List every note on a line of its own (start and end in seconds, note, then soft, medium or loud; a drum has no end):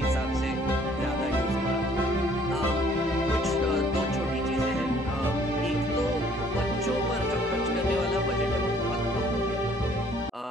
0.01 0.07 C2 medium
0.01 0.11 C2 medium
0.01 5.25 C2 medium
0.01 0.11 C3 medium
0.01 5.07 G3 medium
0.01 0.98 C4 medium
0.01 5.07 G4 medium
0.01 0.66 A4 medium
0.01 0.17 C5 medium
0.01 0.16 E5 medium
0.01 5.20 G5 medium
0.01 taiko loud
0.17 0.27 C2 medium
0.34 0.40 C2 medium
0.34 0.44 C2 medium
0.34 0.44 E3 medium
0.34 0.41 C5 medium
0.34 0.41 E5 soft
0.50 0.56 C2 medium
0.50 0.60 C2 medium
0.50 0.60 E3 medium
0.50 0.57 C5 medium
0.66 0.73 C2 medium
0.66 0.76 C2 medium
0.66 0.76 C3 medium
0.66 1.00 G4 medium
0.66 0.82 C5 medium
0.66 0.82 E5 medium
0.66 taiko medium
0.82 0.92 C2 medium
0.82 0.89 C2 medium
0.82 0.92 E3 medium
0.82 0.90 C5 soft
0.82 0.90 D5 medium
0.99 1.09 C2 medium
0.99 1.06 C2 medium
0.99 1.09 C4 medium
0.99 1.32 D4 medium
0.99 1.31 A#4 medium
0.99 1.06 C5 medium
0.99 1.06 E5 medium
1.15 1.22 C2 medium
1.15 1.25 C2 medium
1.15 1.25 C4 medium
1.15 1.23 C5 medium
1.31 1.38 C2 medium
1.31 1.42 C2 medium
1.31 1.42 C3 medium
1.31 1.97 E4 loud
1.31 1.65 A4 medium
1.31 1.47 C5 medium
1.31 1.48 E5 medium
1.31 taiko medium
1.47 1.54 C2 medium
1.47 1.58 C3 medium
1.47 1.58 G3 medium
1.47 1.55 C5 medium
1.47 1.55 D5 medium
1.64 1.70 C2 medium
1.64 1.75 C3 medium
1.64 1.75 G3 medium
1.64 2.63 G4 medium
1.64 1.71 C5 medium
1.64 1.71 E5 medium
1.80 1.87 C2 medium
1.80 1.91 C2 medium
1.80 1.91 C4 medium
1.80 1.88 C5 medium
1.80 taiko low-mid medium
1.96 2.03 C2 medium
1.96 2.07 C2 medium
1.96 2.07 C3 medium
1.96 2.62 F4 medium
1.96 2.13 C5 medium
1.96 2.13 E5 medium
1.96 taiko medium
2.13 2.19 C2 medium
2.13 2.24 C2 medium
2.13 2.23 E3 medium
2.13 2.20 C5 medium
2.13 2.20 D5 medium
2.30 2.40 C3 medium
2.46 2.52 C2 medium
2.46 2.56 C3 medium
2.46 2.53 C5 medium
2.62 2.68 C2 medium
2.62 2.73 C2 medium
2.62 2.72 C3 medium
2.62 3.58 E4 loud
2.62 2.78 C5 medium
2.62 3.91 C5 medium
2.62 2.78 E5 medium
2.62 taiko medium
2.79 2.89 C2 medium
2.94 3.01 C2 medium
2.94 3.05 C2 medium
2.94 3.05 E3 medium
2.94 3.02 C5 soft
2.94 3.03 E5 medium
3.11 3.17 C2 medium
3.11 3.21 C2 medium
3.11 3.21 E3 medium
3.11 3.18 C5 medium
3.27 3.34 C2 medium
3.27 3.38 C2 medium
3.27 3.37 C3 medium
3.27 3.43 C5 medium
3.27 3.43 E5 medium
3.27 taiko medium
3.43 3.50 C2 medium
3.43 3.54 C2 medium
3.43 3.53 E3 medium
3.43 3.51 C5 soft
3.43 3.51 D5 medium
3.60 3.70 C2 medium
3.60 3.67 C2 medium
3.60 3.70 C4 medium
3.60 3.93 D4 medium
3.60 3.67 C5 medium
3.60 3.67 E5 medium
3.76 3.83 C2 medium
3.76 3.86 C2 medium
3.76 3.86 C4 medium
3.76 3.84 C5 medium
3.92 3.99 C2 medium
3.92 4.03 C2 medium
3.92 4.02 C3 medium
3.92 5.23 C4 loud
3.92 4.26 A4 medium
3.92 4.09 C5 medium
3.92 4.09 E5 medium
3.92 taiko medium
4.08 4.16 C2 medium
4.08 4.20 C3 medium
4.08 4.18 G3 medium
4.08 4.17 C5 medium
4.08 4.17 D5 medium
4.25 4.32 C2 medium
4.25 4.35 C3 medium
4.25 4.35 G3 medium
4.25 4.59 G4 medium
4.25 4.33 C5 medium
4.25 4.33 E5 medium
4.41 4.51 C2 medium
4.41 4.49 C2 medium
4.41 4.51 C4 medium
4.41 4.49 C5 medium
4.57 4.68 C2 medium
4.57 4.65 C2 medium
4.57 4.67 C3 medium
4.57 4.91 E4 medium
4.57 4.74 C5 medium
4.57 4.74 E5 medium
4.57 taiko low-mid medium
4.74 4.85 C2 medium
4.74 4.82 C2 medium
4.74 4.84 E3 medium
4.74 4.81 C5 medium
4.74 4.82 D5 medium
4.74 taiko high loud
4.90 5.01 C3 medium
4.90 5.88 A4 medium
4.90 taiko high medium
5.06 5.14 C2 medium
5.06 5.17 C3 medium
5.06 5.16 G3 medium
5.06 5.14 C5 medium
5.06 taiko low medium
5.23 10.30 A#1 medium
5.23 5.30 A#1 medium
5.23 5.34 A#2 medium
5.23 5.33 G3 medium
5.23 10.30 A#3 medium
5.23 6.21 D4 loud
5.23 10.30 G4 medium
5.23 5.38 A4 medium
5.23 5.38 D5 medium
5.23 10.30 D5 medium
5.23 10.30 G5 medium
5.23 taiko medium
5.40 5.50 A#2 medium
5.56 5.63 A#1 medium
5.56 5.66 A#2 medium
5.56 5.66 A#3 medium
5.56 5.63 A4 medium
5.56 5.63 D5 soft
5.72 5.79 A#1 medium
5.72 5.83 A#2 medium
5.72 5.82 A#3 medium
5.72 5.79 A4 soft
5.72 5.79 A#4 medium
5.88 5.95 A#1 medium
5.88 5.98 A#2 medium
5.88 5.98 G3 medium
5.88 6.54 G4 medium
5.88 6.03 A4 medium
5.88 6.04 D5 medium
5.88 taiko medium
6.04 6.11 A#1 medium
6.04 6.15 A#2 medium
6.04 6.14 A#3 medium
6.04 6.11 A4 medium
6.04 6.11 C5 medium
6.20 6.27 A#1 medium
6.20 6.31 A#2 medium
6.20 6.53 F4 medium
6.20 6.31 G4 medium
6.20 6.27 A4 medium
6.20 6.27 D5 medium
6.37 6.43 A#1 medium
6.37 6.47 A#2 medium
6.37 6.47 G4 medium
6.37 6.44 A4 medium
6.37 6.44 A#4 soft
6.53 6.59 A#1 medium
6.53 6.64 A#2 medium
6.53 6.64 G3 medium
6.53 7.19 G4 medium
6.53 6.69 A4 medium
6.53 7.18 A#4 medium
6.53 6.69 D5 medium
6.53 taiko medium
6.69 6.76 A#1 medium
6.69 6.81 A#3 medium
6.69 6.80 D4 medium
6.69 6.77 A4 medium
6.69 6.77 C5 medium
6.86 6.93 A#1 medium
6.86 6.96 A#3 medium
6.86 6.96 D4 medium
6.86 6.94 A4 medium
6.86 6.94 D5 medium
7.03 7.09 A#1 medium
7.03 7.13 A#2 medium
7.03 7.13 G4 medium
7.03 7.10 A4 medium
7.03 7.10 A#4 medium
7.18 7.26 A#1 medium
7.18 7.29 A#2 medium
7.18 7.29 G3 medium
7.18 7.82 A4 medium
7.18 7.35 A4 medium
7.18 7.84 C5 medium
7.18 7.35 D5 medium
7.18 taiko medium
7.36 7.42 A#1 medium
7.36 7.45 A#2 medium
7.36 7.45 A#3 medium
7.36 7.43 A4 medium
7.36 7.43 C5 medium
7.52 7.61 A#3 medium
7.67 7.74 A#1 medium
7.67 7.77 A#3 medium
7.67 7.78 D4 medium
7.67 7.75 A4 medium
7.67 7.75 A#4 medium
7.84 7.90 A#1 medium
7.84 7.94 A#2 medium
7.84 7.94 G3 medium
7.84 8.80 G4 medium
7.84 7.99 A4 medium
7.84 8.17 A#4 medium
7.84 7.99 D5 medium
7.84 taiko medium
8.01 8.10 A#2 medium
8.16 8.23 A#1 soft
8.16 8.27 A#2 medium
8.16 8.26 A#3 medium
8.16 8.23 A4 soft
8.16 8.23 D5 soft
8.16 9.81 D5 medium
8.32 8.40 A#1 medium
8.32 8.43 A#2 medium
8.32 8.42 A#3 medium
8.32 8.40 A4 soft
8.32 8.40 A#4 soft
8.49 8.56 A#1 medium
8.49 8.59 A#2 medium
8.49 8.59 G3 medium
8.49 8.64 A4 medium
8.49 8.65 D5 medium
8.49 taiko medium
8.65 8.72 A#1 soft
8.65 8.75 A#2 medium
8.65 8.75 A#3 medium
8.65 8.72 A4 soft
8.65 8.72 C5 soft
8.81 8.88 A#1 soft
8.81 8.92 A#2 medium
8.81 9.14 F4 medium
8.81 8.92 G4 medium
8.81 8.89 A4 medium
8.81 8.89 D5 soft
8.98 9.05 A#1 soft
8.98 9.08 A#2 medium
8.98 9.08 G4 medium
8.98 9.05 A4 soft
8.98 9.05 A#4 soft
9.14 9.21 A#1 medium
9.14 9.24 A#2 medium
9.14 9.24 G3 medium
9.14 10.12 G4 medium
9.14 9.30 A4 medium
9.14 9.30 D5 medium
9.14 taiko medium
9.30 9.37 A#1 soft
9.30 9.41 A#3 medium
9.30 9.40 D4 medium
9.30 9.38 A4 medium
9.30 9.38 C5 medium
9.47 9.53 A#1 soft
9.47 9.57 A#3 medium
9.47 9.57 D4 medium
9.47 9.55 A4 medium
9.47 9.55 D5 soft
9.63 9.70 A#1 soft
9.63 9.74 A#2 medium
9.63 9.73 G4 medium
9.63 9.71 A4 soft
9.63 9.71 A#4 soft
9.79 9.86 A#1 medium
9.79 9.89 A#2 medium
9.79 9.89 G3 medium
9.79 9.95 A4 medium
9.79 10.13 C5 medium
9.79 9.95 D5 medium
9.79 taiko medium
9.95 10.02 A#1 soft
9.95 10.05 A#2 medium
9.95 10.03 A4 medium
9.95 10.03 C5 medium
10.12 10.22 A#3 medium
10.12 10.30 A#4 medium